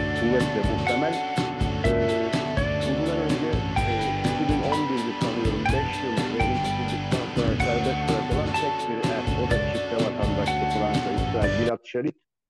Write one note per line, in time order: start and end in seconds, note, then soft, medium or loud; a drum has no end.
0.00 0.48 D2 loud
0.00 0.16 D3 medium
0.00 0.16 C#4 medium
0.00 0.17 D4 medium
0.00 0.17 F#4 medium
0.00 0.15 A4 medium
0.00 11.38 A4 medium
0.00 0.91 D5 medium
0.00 11.38 D5 medium
0.00 3.74 F#5 medium
0.00 3.74 C#6 medium
0.15 0.40 C#4 soft
0.15 0.39 D4 medium
0.15 0.41 F#4 medium
0.15 0.40 A4 medium
0.15 closed hi-hat medium
0.15 shaker medium
0.40 0.64 D3 medium
0.40 0.65 C#4 medium
0.40 0.65 D4 medium
0.40 0.64 F#4 medium
0.40 0.63 A4 medium
0.40 snare loud
0.40 closed hi-hat medium
0.40 shaker loud
0.63 0.83 D2 medium
0.63 0.88 C#4 soft
0.63 0.88 D4 medium
0.63 0.89 F#4 medium
0.63 0.88 A4 medium
0.63 kick medium
0.63 closed hi-hat medium
0.63 shaker medium
0.77 snare soft
0.87 1.13 D3 medium
0.87 1.13 C#4 medium
0.87 1.36 D4 medium
0.87 1.12 F#4 medium
0.87 1.11 A4 medium
0.87 1.87 F#5 medium
0.87 closed hi-hat loud
0.87 shaker medium
1.12 1.35 C#4 soft
1.12 1.37 F#4 soft
1.12 1.37 A4 medium
1.12 closed hi-hat medium
1.12 shaker medium
1.35 1.60 D3 medium
1.35 1.61 C#4 medium
1.35 1.62 D4 medium
1.35 1.61 F#4 medium
1.35 1.59 A4 medium
1.35 snare loud
1.35 closed hi-hat loud
1.35 shaker loud
1.61 1.79 D2 medium
1.61 1.85 C#4 medium
1.61 1.84 D4 medium
1.61 1.86 F#4 medium
1.61 1.85 A4 medium
1.61 kick medium
1.61 closed hi-hat medium
1.61 shaker medium
1.84 2.04 C#2 loud
1.84 2.09 D3 medium
1.84 2.10 C#4 medium
1.84 2.09 D4 medium
1.84 2.10 F#4 medium
1.84 2.09 A4 medium
1.84 2.59 E5 loud
1.84 kick loud
1.84 closed hi-hat loud
1.84 shaker medium
2.09 2.33 D4 medium
2.09 2.34 F#4 soft
2.09 2.34 A4 medium
2.09 closed hi-hat medium
2.09 shaker medium
2.13 2.34 C#4 soft
2.33 2.58 D3 medium
2.33 2.58 C#4 medium
2.33 2.58 D4 medium
2.33 2.58 F#4 medium
2.33 snare loud
2.33 closed hi-hat loud
2.33 shaker medium
2.37 2.57 A4 medium
2.57 3.32 D2 medium
2.57 2.82 C#4 soft
2.57 2.81 D4 medium
2.57 2.82 F#4 soft
2.57 2.82 A4 medium
2.57 3.19 D5 medium
2.57 kick medium
2.57 closed hi-hat medium
2.57 shaker medium
2.81 3.06 D3 medium
2.81 3.06 C#4 medium
2.81 3.29 D4 medium
2.81 3.07 F#4 medium
2.81 3.05 A4 medium
2.81 closed hi-hat loud
2.81 shaker medium
3.06 3.29 C#4 soft
3.06 3.30 F#4 soft
3.06 3.30 A4 medium
3.06 closed hi-hat medium
3.06 shaker medium
3.19 3.49 C#5 medium
3.29 3.54 D3 medium
3.29 3.54 C#4 medium
3.29 3.55 D4 medium
3.29 3.54 F#4 medium
3.29 3.52 A4 medium
3.29 snare loud
3.29 closed hi-hat loud
3.29 shaker medium
3.53 3.72 A1 medium
3.53 3.78 C#4 medium
3.53 3.77 D4 medium
3.53 3.78 F#4 medium
3.53 3.77 A4 medium
3.53 kick medium
3.53 closed hi-hat medium
3.76 4.33 G1 medium
3.76 4.01 G3 medium
3.76 4.02 B3 medium
3.76 4.02 D4 medium
3.76 4.01 A4 loud
3.76 3.99 B4 loud
3.76 4.76 G5 medium
3.76 5.67 G5 medium
3.76 7.56 B5 medium
3.76 kick loud
3.76 crash medium
3.76 shaker medium
4.00 4.25 B3 soft
4.00 4.26 B4 medium
4.00 closed hi-hat medium
4.00 shaker medium
4.04 4.25 D4 soft
4.24 4.49 G3 medium
4.24 4.50 B3 medium
4.24 4.50 D4 medium
4.24 4.48 B4 medium
4.24 snare loud
4.24 closed hi-hat loud
4.24 shaker medium
4.28 4.47 A4 medium
4.48 4.68 G1 medium
4.48 4.73 B3 medium
4.48 4.73 A4 medium
4.48 4.73 B4 medium
4.48 kick medium
4.48 closed hi-hat medium
4.48 shaker medium
4.52 4.72 D4 soft
4.62 snare soft
4.72 4.97 G3 medium
4.72 4.97 B3 medium
4.72 4.97 D4 medium
4.72 4.95 A4 medium
4.72 5.21 B4 loud
4.72 5.65 B5 loud
4.72 closed hi-hat medium
4.72 shaker medium
4.96 5.21 B3 medium
4.96 5.21 D4 soft
4.96 5.21 A4 medium
4.96 closed hi-hat medium
4.96 shaker medium
5.21 5.45 G3 medium
5.21 5.45 B3 medium
5.21 5.46 D4 medium
5.21 5.43 A4 medium
5.21 5.43 B4 medium
5.21 snare loud
5.21 closed hi-hat medium
5.21 shaker loud
5.44 5.63 G1 medium
5.44 5.69 B3 medium
5.44 5.69 D4 soft
5.44 5.69 A4 medium
5.44 5.69 B4 medium
5.44 kick medium
5.44 closed hi-hat medium
5.44 shaker medium
5.66 5.87 E1 medium
5.66 5.93 G3 medium
5.66 6.39 A5 medium
5.66 7.58 A5 medium
5.66 kick loud
5.66 closed hi-hat medium
5.66 shaker loud
5.70 5.92 B3 medium
5.70 5.93 D4 medium
5.70 5.90 A4 medium
5.70 5.91 B4 loud
5.92 6.16 B3 soft
5.92 6.15 D4 soft
5.92 6.16 A4 medium
5.92 6.18 B4 medium
5.92 closed hi-hat medium
5.92 shaker medium
6.15 6.40 G3 medium
6.15 6.40 B3 medium
6.15 6.41 D4 medium
6.15 6.38 A4 medium
6.15 6.40 B4 medium
6.15 snare loud
6.15 closed hi-hat loud
6.15 shaker loud
6.40 7.15 G1 medium
6.40 6.63 B3 soft
6.40 6.63 D4 soft
6.40 6.64 A4 medium
6.40 6.66 B4 medium
6.40 7.32 G5 medium
6.40 kick medium
6.40 closed hi-hat medium
6.40 shaker medium
6.54 snare soft
6.63 6.88 G3 medium
6.63 6.88 B3 medium
6.63 6.88 D4 medium
6.63 6.87 A4 medium
6.63 7.12 B4 medium
6.63 closed hi-hat loud
6.63 shaker medium
6.88 7.12 B3 soft
6.88 7.11 D4 soft
6.88 7.12 A4 medium
6.88 closed hi-hat medium
6.88 shaker medium
7.10 7.35 G3 medium
7.10 7.37 B3 medium
7.10 7.36 D4 medium
7.10 7.34 A4 medium
7.10 7.35 B4 medium
7.10 snare loud
7.10 closed hi-hat loud
7.10 shaker loud
7.35 7.55 C#2 medium
7.35 7.61 B3 medium
7.35 7.60 D4 medium
7.35 7.60 A4 medium
7.35 7.58 B4 medium
7.35 snare medium
7.35 shaker medium
7.48 kick medium
7.59 8.15 D2 loud
7.59 7.84 D3 medium
7.59 7.84 C#4 medium
7.59 7.85 D4 medium
7.59 7.84 F#4 medium
7.59 7.82 A4 medium
7.59 11.37 F#5 medium
7.59 8.54 F#5 medium
7.59 11.38 C#6 medium
7.59 kick medium
7.59 crash medium
7.59 shaker medium
7.83 8.09 C#4 soft
7.83 8.07 D4 medium
7.83 8.08 F#4 medium
7.83 8.08 A4 medium
7.83 closed hi-hat medium
7.83 shaker medium
8.08 8.32 D3 medium
8.08 8.33 C#4 medium
8.08 8.32 D4 medium
8.08 8.32 F#4 medium
8.08 8.30 A4 medium
8.08 snare loud
8.08 closed hi-hat medium
8.08 shaker medium
8.31 8.50 D2 medium
8.31 8.54 C#4 soft
8.31 8.54 D4 medium
8.31 8.55 F#4 medium
8.31 8.55 A4 medium
8.31 kick medium
8.31 closed hi-hat medium
8.31 shaker medium
8.45 snare soft
8.55 8.79 D3 medium
8.55 8.79 C#4 medium
8.55 9.02 D4 medium
8.55 8.79 F#4 medium
8.55 8.77 A4 medium
8.55 9.53 A5 loud
8.55 closed hi-hat loud
8.55 shaker medium
8.78 9.03 C#4 soft
8.78 9.03 F#4 medium
8.78 9.03 A4 medium
8.78 closed hi-hat medium
8.78 shaker medium
9.02 9.27 D3 medium
9.02 9.27 C#4 medium
9.02 9.27 D4 medium
9.02 9.28 F#4 medium
9.02 9.26 A4 medium
9.02 snare loud
9.02 closed hi-hat medium
9.02 shaker loud
9.27 9.46 D2 medium
9.27 9.49 C#4 soft
9.27 9.50 D4 medium
9.27 9.50 F#4 medium
9.27 9.51 A4 medium
9.27 kick medium
9.27 closed hi-hat medium
9.27 shaker medium
9.50 9.70 C#2 loud
9.50 9.74 D3 medium
9.50 9.75 C#4 medium
9.50 9.75 D4 medium
9.50 9.73 F#4 medium
9.50 9.72 A4 medium
9.50 10.49 D5 loud
9.50 kick loud
9.50 closed hi-hat medium
9.50 shaker loud
9.73 9.97 C#4 soft
9.73 9.98 D4 medium
9.73 9.98 F#4 soft
9.73 9.98 A4 medium
9.73 closed hi-hat medium
9.73 shaker medium
9.96 10.21 D3 medium
9.96 10.22 C#4 medium
9.96 10.23 D4 medium
9.96 10.21 F#4 medium
9.96 10.19 A4 medium
9.96 snare loud
9.96 closed hi-hat loud
9.96 shaker medium
10.21 10.96 D2 medium
10.21 10.44 C#4 medium
10.21 10.46 D4 medium
10.21 10.45 F#4 medium
10.21 10.45 A4 medium
10.21 kick medium
10.21 closed hi-hat medium
10.21 shaker medium
10.44 10.69 D3 medium
10.44 10.70 C#4 medium
10.44 10.94 D4 medium
10.44 10.69 F#4 medium
10.44 10.67 A4 medium
10.44 11.45 F#5 medium
10.44 closed hi-hat loud
10.44 shaker medium
10.68 10.92 C#4 soft
10.68 10.93 F#4 soft
10.68 10.93 A4 medium
10.68 closed hi-hat medium
10.68 shaker medium
10.92 11.17 D3 medium
10.92 11.17 C#4 medium
10.92 11.20 D4 medium
10.92 11.17 F#4 medium
10.92 11.15 A4 medium
10.92 snare loud
10.92 closed hi-hat loud
10.92 shaker medium
11.16 11.36 A1 loud
11.16 11.41 C#4 medium
11.16 11.42 D4 medium
11.16 11.41 F#4 medium
11.16 11.41 A4 medium
11.16 kick medium
11.16 closed hi-hat medium
11.16 shaker medium
11.40 11.70 G1 loud
11.40 11.65 G3 medium
11.40 11.64 B3 medium
11.40 11.65 D4 medium
11.40 11.70 G4 medium
11.40 11.63 A4 medium
11.40 11.65 B4 loud
11.40 11.70 D5 medium
11.40 11.70 D5 loud
11.40 11.70 A5 medium
11.40 11.70 B5 medium
11.40 kick loud
11.40 crash loud
11.40 shaker medium
11.64 11.70 B3 medium
11.64 11.70 A4 medium
11.64 11.70 B4 medium
11.64 closed hi-hat medium
11.64 shaker medium